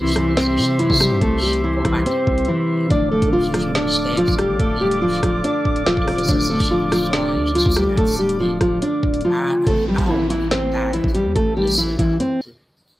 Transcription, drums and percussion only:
0.16 cross-stick, closed hi-hat
0.37 snare, closed hi-hat
0.79 closed hi-hat
0.90 kick
1.00 cross-stick, closed hi-hat
1.22 kick, closed hi-hat
1.53 closed hi-hat
1.85 kick, cross-stick, closed hi-hat
2.06 closed hi-hat
2.27 kick
2.38 closed hi-hat
2.45 closed hi-hat
2.90 kick, closed hi-hat
3.22 kick, closed hi-hat
3.54 cross-stick, closed hi-hat
3.75 snare, closed hi-hat
4.17 closed hi-hat
4.28 kick
4.38 cross-stick, closed hi-hat
4.60 kick, closed hi-hat
4.91 closed hi-hat
5.23 kick, cross-stick, closed hi-hat
5.44 closed hi-hat
5.65 kick
5.76 closed hi-hat
5.86 snare
5.97 kick
6.08 cross-stick, open hi-hat
6.18 closed hi-hat
6.29 kick, closed hi-hat
6.60 kick, closed hi-hat
6.92 cross-stick, closed hi-hat
7.13 snare, closed hi-hat
7.55 closed hi-hat
7.66 kick
7.76 cross-stick, closed hi-hat
7.97 kick, closed hi-hat
8.29 closed hi-hat
8.61 kick, cross-stick, closed hi-hat
8.82 closed hi-hat
9.03 kick
9.14 closed hi-hat
9.21 closed hi-hat
9.67 kick, closed hi-hat
9.98 kick, closed hi-hat
10.30 closed hi-hat
10.51 snare, closed hi-hat
10.93 closed hi-hat
11.04 kick
11.15 closed hi-hat
11.36 kick, closed hi-hat
11.67 closed hi-hat
11.99 kick, closed hi-hat
12.20 closed hi-hat

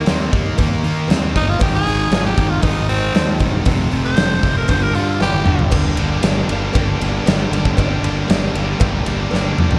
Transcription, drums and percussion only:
0.06 snare, open hi-hat, cowbell
0.33 kick, open hi-hat
0.58 kick, open hi-hat, cowbell
0.84 open hi-hat
1.08 snare, open hi-hat, cowbell
1.36 kick, open hi-hat
1.60 kick, open hi-hat, cowbell
1.87 open hi-hat
2.12 snare, open hi-hat, cowbell
2.37 kick, open hi-hat
2.63 kick, open hi-hat, cowbell
2.89 open hi-hat
3.15 snare, open hi-hat, cowbell
3.40 kick, open hi-hat
3.65 kick, open hi-hat, cowbell
3.91 open hi-hat
4.17 snare, open hi-hat, cowbell
4.43 kick, open hi-hat
4.68 kick, open hi-hat, cowbell
4.95 open hi-hat
5.20 snare, cowbell
5.33 mid tom
5.46 mid tom
5.59 floor tom
5.71 kick, crash, cowbell
5.97 ride
6.23 snare, ride, cowbell
6.49 ride
6.73 kick, ride, cowbell
7.01 ride
7.26 snare, ride, cowbell
7.53 ride
7.65 kick
7.77 kick, ride, cowbell
8.04 ride
8.28 snare, ride, cowbell
8.55 ride
8.80 kick, ride, cowbell
9.06 ride
9.31 snare, cowbell
9.58 mid tom
9.71 floor tom

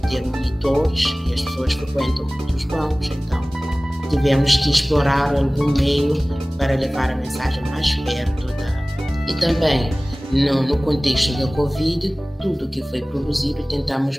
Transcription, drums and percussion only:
0.03 kick, closed hi-hat
0.14 cross-stick
0.24 closed hi-hat
0.34 cross-stick, closed hi-hat
0.43 kick, closed hi-hat
0.64 closed hi-hat
0.75 cross-stick, closed hi-hat
0.85 kick, closed hi-hat
1.05 cross-stick, closed hi-hat
1.16 closed hi-hat
1.26 kick, closed hi-hat
1.46 cross-stick, closed hi-hat
1.57 closed hi-hat
1.67 kick, closed hi-hat
1.79 cross-stick
1.87 closed hi-hat
1.98 cross-stick, closed hi-hat
2.08 kick, closed hi-hat
2.28 closed hi-hat
2.39 cross-stick, closed hi-hat
2.49 kick, closed hi-hat
2.70 cross-stick, closed hi-hat
2.81 closed hi-hat
2.90 kick, closed hi-hat
3.11 cross-stick, closed hi-hat
3.21 closed hi-hat
3.32 kick, closed hi-hat
3.42 cross-stick
3.51 closed hi-hat
3.62 cross-stick, closed hi-hat
3.72 kick, closed hi-hat
3.92 closed hi-hat
4.03 cross-stick, closed hi-hat
4.12 kick, closed hi-hat
4.33 cross-stick, closed hi-hat
4.44 closed hi-hat
4.53 kick, closed hi-hat
4.74 cross-stick, closed hi-hat
4.84 closed hi-hat
4.95 kick, closed hi-hat
5.06 cross-stick
5.15 closed hi-hat
5.26 cross-stick, closed hi-hat
5.36 kick, closed hi-hat
5.57 closed hi-hat
5.68 cross-stick, closed hi-hat
5.77 kick, closed hi-hat
5.98 cross-stick, closed hi-hat
6.10 closed hi-hat
6.19 kick, closed hi-hat
6.40 cross-stick, closed hi-hat
6.51 closed hi-hat
6.61 kick, closed hi-hat
6.72 cross-stick
6.82 closed hi-hat
6.94 cross-stick, closed hi-hat
7.03 kick, closed hi-hat
7.24 closed hi-hat
7.35 cross-stick, closed hi-hat
7.45 kick, closed hi-hat
7.65 cross-stick, closed hi-hat
7.76 closed hi-hat
7.85 kick, closed hi-hat
8.06 cross-stick, closed hi-hat
8.17 closed hi-hat
8.26 kick, closed hi-hat
8.37 cross-stick
8.47 closed hi-hat
8.58 cross-stick, closed hi-hat
8.68 kick, closed hi-hat
8.88 closed hi-hat
8.99 cross-stick, closed hi-hat
9.08 kick, closed hi-hat
9.29 cross-stick, closed hi-hat
9.40 closed hi-hat
9.49 kick, snare
9.70 mid tom
9.81 floor tom
9.91 kick, snare, crash
10.13 snare
10.24 snare
10.32 kick, high tom
10.53 high tom
10.63 mid tom
10.73 kick, mid tom
10.94 mid tom
11.05 mid tom
11.15 kick, mid tom
11.35 floor tom
11.46 floor tom

